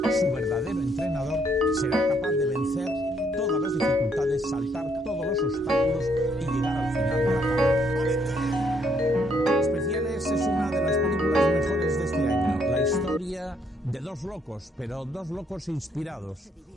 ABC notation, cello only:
X:1
M:6/4
L:1/8
Q:1/4=191
K:E
V:1 name="Cello"
B, z8 z3 | B, z8 z3 | B, z8 z3 | [K:B] C z8 z F, z |
C z8 z F, z | C z6 G, z2 F, z | C z6 G, z2 F, z |]